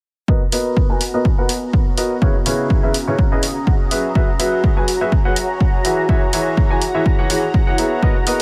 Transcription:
0.28 B3 F#4 A#4 B4 D#5 A#5, kick
0.52 B3 F#4 A#4 B4 D#5, open hi-hat
0.77 kick
0.90 B3 F#4 A#4 B4 G#5
1.01 open hi-hat
1.14 B3 F#4 A#4 B4 C#5 D#5
1.25 kick
1.38 B3 F#4 A#4 B4 F#5
1.49 open hi-hat
1.73 kick
1.98 F#4 A#4 B4 D#5, open hi-hat
2.22 C#3 C#4 E4 G#4 B4 C#5, kick
2.46 C#3 E4 G#4 B4 C#5, open hi-hat
2.70 kick
2.83 C#3 E4 G#4 B4 E5
2.91 G#4 D#6, open hi-hat
3.07 C#3 E4 G#4 B4 C#5
3.19 kick
3.32 C#3 E4 G#4 B4 D#5
3.43 open hi-hat
3.67 kick
3.91 F#3 F#4 G#4 B4 E5, open hi-hat
4.15 F#3 F#4 G#4 B4 E5, kick
4.20 C#5
4.39 F#3 F#4 G#4 B4 E5, open hi-hat
4.49 G#5
4.64 kick
4.77 F#3 F#4 G#4 B4 G#5
4.88 open hi-hat
5.01 F#3 F#4 G#4 B4 E5
5.12 kick
5.25 F#3 F#4 G#4 B4 F#5
5.36 open hi-hat
5.61 kick
5.85 E3 F#4 G#4 B4 E5, open hi-hat
6.09 E3 E4 F#4 G#4 C#5 E5, kick
6.26 G#4
6.33 E3 F#4 G#4 C#5 E5, open hi-hat
6.57 kick
6.70 E3 F#4 G#4 C#5 G#5
6.82 open hi-hat
6.95 E3 F#4 G#4 C#5 E5 F#5
7.06 kick
7.19 E3 F#4 G#4 C#5 F#5
7.30 E3 F#4 G#4 C#5 F#5, open hi-hat
7.54 kick
7.67 E3 F#4 G#4 C#5 F#5
7.78 B3 F#4 G#4 C#5 E5, open hi-hat
8.02 B3 F#4 A#4 B4 D#5, kick
8.27 B3 F#4 A#4 B4 D#5, open hi-hat

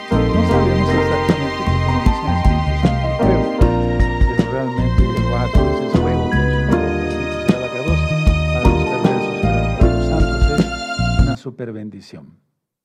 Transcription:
Already playing: G4 D#5 C6 D#6 C7
0.11 A#1 A#3 C4 D#4 A4, closed hi-hat, high conga
0.33 F2, closed hi-hat
0.49 F1 A#3 C4 D#4 G4, closed hi-hat, muted conga
0.88 A#3 C4 D#4 A4 A#6, closed hi-hat
0.98 A#4
1.11 closed hi-hat
1.28 snare, closed hi-hat, high conga
1.66 F1 C6, closed hi-hat, muted conga
1.88 A#5, closed hi-hat
2.06 A5, kick, closed hi-hat, muted conga
2.27 F2 G5, closed hi-hat
2.44 D#2 G5, kick, closed hi-hat, muted conga
2.67 D2, closed hi-hat
2.83 C2 F5, snare, closed hi-hat, high conga
3.04 D#5
3.19 A#3 C4 D#4 G4 D5, closed hi-hat, high conga
3.23 A1
3.43 closed hi-hat
3.58 A#1 A#3 C4 D4 F4 A#4 A#5, kick, crash, muted conga
3.82 closed hi-hat
3.99 A#6, kick, closed hi-hat
4.21 kick, closed hi-hat
4.38 snare, closed hi-hat, high conga
4.78 A#1 C5 C6, closed hi-hat
4.98 A#2, kick, closed hi-hat, low conga
5.16 A#1, closed hi-hat, muted conga
5.53 D2 A3 C4 D4, kick, closed hi-hat, muted conga
5.57 G4
5.77 closed hi-hat
5.92 E1 G#3 B3 D#4 F4 B4 B5, snare, closed hi-hat, high conga
6.02 F#4
6.14 closed hi-hat
6.32 C#2 G#6, closed hi-hat, high conga
6.53 closed hi-hat
6.68 D#2 D3 G3 A#3 D#5 D#6, closed hi-hat, muted conga
6.73 F4
7.10 closed hi-hat
7.31 closed hi-hat
7.48 snare, closed hi-hat, high conga
7.88 D#2, closed hi-hat, muted conga
8.08 D#3, closed hi-hat
8.26 D#2, kick, closed hi-hat, muted conga
8.48 closed hi-hat
8.63 D#2 D3 G3 A#3 A#5, kick, snare, closed hi-hat, muted conga
8.67 F4
8.86 A5, closed hi-hat
9.02 D3 G3 A#3 G5, snare, closed hi-hat, high conga
9.06 G4
9.42 A1 F5, closed hi-hat, high conga
9.63 closed hi-hat
9.80 A#1 A3 C4 D4 F4 F5 F6, kick, closed hi-hat, muted conga
10.02 closed hi-hat
10.20 F6, kick, closed hi-hat
10.42 kick, closed hi-hat
10.58 snare, closed hi-hat, high conga
10.98 A#1, closed hi-hat
11.19 A#2, kick, closed hi-hat, low conga

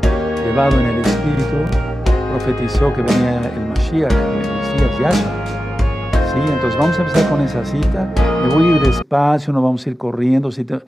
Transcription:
0.02 D#2 D#3 A#3 C#4 D#4 F4 F#4 G4 A#4 C#5, kick, ride
0.09 G4
0.37 ride
0.71 kick, ride
1.04 A#1 A#3 C#4 D#4 G4 A#4 D#5, snare, clap, ride
1.39 snare, ride
1.72 A#4, kick, ride
2.05 G#1 G#2 D#3 G#3 C4 D#4 F#4 C5, kick, ride
2.10 C4 D#4 G#4
2.40 ride
2.75 kick, ride
3.07 D#2 G#3 B3 D#4 F#4 D#5, snare, clap, ride
3.14 C4
3.43 ride
3.76 kick, ride
4.09 C#2 C#3 F3 G#3 A#3 C#4 F4 G#4 A#4 C#5, kick, ride
4.44 ride
4.78 kick, ride
5.10 G#1 G#3 A#3 C#4 F4 G#4 A#4, snare, clap, ride
5.46 snare, ride
5.79 C#5, kick, ride
6.12 F1 F3 A3 C4 D#4 F4 F#4 C5, kick, ride
6.16 D#4 A4
6.47 ride
6.81 snare, ride
7.14 C2 A3 C4 D#4 F4 D#5, snare, clap, ride
7.50 ride
7.83 kick, ride
8.15 A#1 A#2 F3 G#3 A#3 C#4 F4 G#4 A4 D#5, kick, ride
8.24 A#4
8.51 ride
8.85 kick, ride

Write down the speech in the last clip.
llevado en el Espíritu, profetizó que venía el Mashiach, el Mesías, Yahshua. Sí, entonces vamos a empezar con esa cita. Me voy a ir despacio, no vamos a ir corriendo.